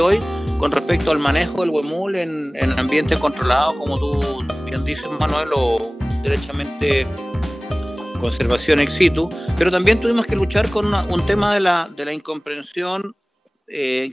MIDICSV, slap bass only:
0, 0, Header, 1, 3, 480
1, 0, Start_track
1, 0, Key_signature, -4, "minor"
1, 0, Tempo, 535714
1, 423, Time_signature, 4, 2, 24, 8
1, 12210, End_track
2, 0, Start_track
2, 0, Title_t, "Slap bass"
2, 0, Program_c, 0, 36
2, 97, Note_on_c, 0, 39, 95
2, 166, Note_off_c, 0, 39, 0
2, 183, Note_on_c, 0, 39, 105
2, 564, Note_off_c, 0, 39, 0
2, 816, Note_on_c, 0, 34, 91
2, 885, Note_off_c, 0, 34, 0
2, 2343, Note_on_c, 0, 41, 104
2, 2534, Note_off_c, 0, 41, 0
2, 2737, Note_on_c, 0, 39, 90
2, 2806, Note_off_c, 0, 39, 0
2, 3459, Note_on_c, 0, 41, 90
2, 3527, Note_off_c, 0, 41, 0
2, 3699, Note_on_c, 0, 36, 86
2, 3767, Note_off_c, 0, 36, 0
2, 3940, Note_on_c, 0, 39, 91
2, 4007, Note_off_c, 0, 39, 0
2, 4025, Note_on_c, 0, 39, 104
2, 4406, Note_off_c, 0, 39, 0
2, 4659, Note_on_c, 0, 34, 79
2, 4727, Note_off_c, 0, 34, 0
2, 5380, Note_on_c, 0, 36, 87
2, 5447, Note_off_c, 0, 36, 0
2, 5619, Note_on_c, 0, 43, 99
2, 5687, Note_off_c, 0, 43, 0
2, 5859, Note_on_c, 0, 39, 96
2, 5926, Note_off_c, 0, 39, 0
2, 6100, Note_on_c, 0, 40, 89
2, 6167, Note_off_c, 0, 40, 0
2, 6185, Note_on_c, 0, 41, 105
2, 6375, Note_off_c, 0, 41, 0
2, 6577, Note_on_c, 0, 39, 84
2, 6646, Note_off_c, 0, 39, 0
2, 7298, Note_on_c, 0, 41, 86
2, 7366, Note_off_c, 0, 41, 0
2, 7537, Note_on_c, 0, 36, 83
2, 7605, Note_off_c, 0, 36, 0
2, 7779, Note_on_c, 0, 39, 84
2, 7847, Note_off_c, 0, 39, 0
2, 7865, Note_on_c, 0, 39, 99
2, 8245, Note_off_c, 0, 39, 0
2, 8497, Note_on_c, 0, 34, 81
2, 8565, Note_off_c, 0, 34, 0
2, 9218, Note_on_c, 0, 36, 94
2, 9286, Note_off_c, 0, 36, 0
2, 9457, Note_on_c, 0, 43, 86
2, 9526, Note_off_c, 0, 43, 0
2, 9699, Note_on_c, 0, 39, 96
2, 9767, Note_off_c, 0, 39, 0
2, 9938, Note_on_c, 0, 40, 94
2, 10006, Note_off_c, 0, 40, 0
2, 10024, Note_on_c, 0, 29, 106
2, 10247, Note_off_c, 0, 29, 0
2, 12210, End_track
3, 0, Start_track
3, 0, Title_t, "Muted slap bass strokes"
3, 3786, Note_on_c, 9, 29, 46
3, 3875, Note_off_c, 9, 29, 0
3, 5705, Note_on_c, 9, 29, 46
3, 5795, Note_off_c, 9, 29, 0
3, 7625, Note_on_c, 9, 29, 46
3, 7715, Note_off_c, 9, 29, 0
3, 9545, Note_on_c, 9, 29, 48
3, 9635, Note_off_c, 9, 29, 0
3, 12210, End_track
0, 0, End_of_file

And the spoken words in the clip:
hoy con respecto al manejo del huemul en, en ambiente controlado, como tú bien dices, Manuel, o derechamente conservación ex situ, pero también tuvimos que luchar con un tema de la, de la incomprensión eh,